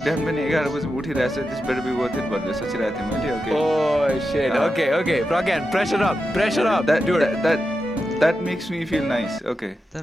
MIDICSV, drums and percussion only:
0, 0, Header, 1, 3, 480
1, 0, Start_track
1, 0, Tempo, 326975
1, 241, Time_signature, 6, 3, 24, 8
1, 6959, Tempo, 321888
1, 13885, End_track
2, 0, Start_track
2, 0, Title_t, "Frame drum"
2, 6, Note_on_c, 9, 64, 26
2, 153, Note_off_c, 9, 64, 0
2, 247, Note_on_c, 9, 64, 85
2, 394, Note_off_c, 9, 64, 0
2, 490, Note_on_c, 9, 64, 26
2, 637, Note_off_c, 9, 64, 0
2, 720, Note_on_c, 9, 64, 89
2, 867, Note_off_c, 9, 64, 0
2, 1212, Note_on_c, 9, 64, 87
2, 1359, Note_off_c, 9, 64, 0
2, 1446, Note_on_c, 9, 64, 27
2, 1593, Note_off_c, 9, 64, 0
2, 1682, Note_on_c, 9, 64, 86
2, 1829, Note_off_c, 9, 64, 0
2, 1935, Note_on_c, 9, 64, 25
2, 2081, Note_off_c, 9, 64, 0
2, 2405, Note_on_c, 9, 64, 69
2, 2552, Note_off_c, 9, 64, 0
2, 3133, Note_on_c, 9, 64, 84
2, 3280, Note_off_c, 9, 64, 0
2, 3368, Note_on_c, 9, 64, 27
2, 3515, Note_off_c, 9, 64, 0
2, 3854, Note_on_c, 9, 64, 65
2, 4000, Note_off_c, 9, 64, 0
2, 4568, Note_on_c, 9, 64, 85
2, 4715, Note_off_c, 9, 64, 0
2, 4816, Note_on_c, 9, 64, 26
2, 4963, Note_off_c, 9, 64, 0
2, 5284, Note_on_c, 9, 64, 64
2, 5430, Note_off_c, 9, 64, 0
2, 6000, Note_on_c, 9, 64, 87
2, 6147, Note_off_c, 9, 64, 0
2, 6722, Note_on_c, 9, 64, 62
2, 6868, Note_off_c, 9, 64, 0
2, 6964, Note_on_c, 9, 64, 28
2, 7113, Note_off_c, 9, 64, 0
2, 7210, Note_on_c, 9, 64, 28
2, 7359, Note_off_c, 9, 64, 0
2, 7441, Note_on_c, 9, 64, 79
2, 7590, Note_off_c, 9, 64, 0
2, 7685, Note_on_c, 9, 64, 26
2, 7834, Note_off_c, 9, 64, 0
2, 8169, Note_on_c, 9, 64, 64
2, 8318, Note_off_c, 9, 64, 0
2, 8877, Note_on_c, 9, 64, 90
2, 9026, Note_off_c, 9, 64, 0
2, 9130, Note_on_c, 9, 64, 25
2, 9279, Note_off_c, 9, 64, 0
2, 9607, Note_on_c, 9, 64, 70
2, 9757, Note_off_c, 9, 64, 0
2, 10332, Note_on_c, 9, 64, 96
2, 10481, Note_off_c, 9, 64, 0
2, 10579, Note_on_c, 9, 64, 26
2, 10728, Note_off_c, 9, 64, 0
2, 11056, Note_on_c, 9, 64, 66
2, 11205, Note_off_c, 9, 64, 0
2, 11773, Note_on_c, 9, 64, 86
2, 11922, Note_off_c, 9, 64, 0
2, 12493, Note_on_c, 9, 64, 74
2, 12642, Note_off_c, 9, 64, 0
2, 12729, Note_on_c, 9, 64, 30
2, 12878, Note_off_c, 9, 64, 0
2, 12962, Note_on_c, 9, 64, 30
2, 13111, Note_off_c, 9, 64, 0
2, 13194, Note_on_c, 9, 64, 86
2, 13343, Note_off_c, 9, 64, 0
2, 13435, Note_on_c, 9, 64, 27
2, 13584, Note_off_c, 9, 64, 0
2, 13885, End_track
3, 0, Start_track
3, 0, Title_t, "Riq"
3, 245, Note_on_c, 9, 54, 73
3, 392, Note_off_c, 9, 54, 0
3, 729, Note_on_c, 9, 54, 20
3, 876, Note_off_c, 9, 54, 0
3, 965, Note_on_c, 9, 54, 54
3, 1112, Note_off_c, 9, 54, 0
3, 1451, Note_on_c, 9, 54, 21
3, 1598, Note_off_c, 9, 54, 0
3, 1691, Note_on_c, 9, 54, 66
3, 1838, Note_off_c, 9, 54, 0
3, 2176, Note_on_c, 9, 54, 20
3, 2323, Note_off_c, 9, 54, 0
3, 2409, Note_on_c, 9, 54, 49
3, 2555, Note_off_c, 9, 54, 0
3, 3133, Note_on_c, 9, 54, 65
3, 3279, Note_off_c, 9, 54, 0
3, 3615, Note_on_c, 9, 54, 20
3, 3761, Note_off_c, 9, 54, 0
3, 3851, Note_on_c, 9, 54, 51
3, 3998, Note_off_c, 9, 54, 0
3, 4574, Note_on_c, 9, 54, 66
3, 4721, Note_off_c, 9, 54, 0
3, 5051, Note_on_c, 9, 54, 22
3, 5197, Note_off_c, 9, 54, 0
3, 5290, Note_on_c, 9, 54, 52
3, 5436, Note_off_c, 9, 54, 0
3, 6006, Note_on_c, 9, 54, 69
3, 6152, Note_off_c, 9, 54, 0
3, 6713, Note_on_c, 9, 54, 53
3, 6860, Note_off_c, 9, 54, 0
3, 6956, Note_on_c, 9, 54, 20
3, 7105, Note_off_c, 9, 54, 0
3, 7431, Note_on_c, 9, 54, 72
3, 7580, Note_off_c, 9, 54, 0
3, 8162, Note_on_c, 9, 54, 51
3, 8311, Note_off_c, 9, 54, 0
3, 8896, Note_on_c, 9, 54, 59
3, 9045, Note_off_c, 9, 54, 0
3, 9390, Note_on_c, 9, 54, 19
3, 9540, Note_off_c, 9, 54, 0
3, 9616, Note_on_c, 9, 54, 47
3, 9765, Note_off_c, 9, 54, 0
3, 10342, Note_on_c, 9, 54, 71
3, 10491, Note_off_c, 9, 54, 0
3, 10825, Note_on_c, 9, 54, 21
3, 10974, Note_off_c, 9, 54, 0
3, 11061, Note_on_c, 9, 54, 48
3, 11210, Note_off_c, 9, 54, 0
3, 11774, Note_on_c, 9, 54, 66
3, 11923, Note_off_c, 9, 54, 0
3, 12009, Note_on_c, 9, 54, 21
3, 12159, Note_off_c, 9, 54, 0
3, 12499, Note_on_c, 9, 54, 51
3, 12648, Note_off_c, 9, 54, 0
3, 12735, Note_on_c, 9, 54, 21
3, 12884, Note_off_c, 9, 54, 0
3, 12981, Note_on_c, 9, 54, 22
3, 13130, Note_off_c, 9, 54, 0
3, 13210, Note_on_c, 9, 54, 67
3, 13359, Note_off_c, 9, 54, 0
3, 13696, Note_on_c, 9, 54, 21
3, 13845, Note_off_c, 9, 54, 0
3, 13885, End_track
0, 0, End_of_file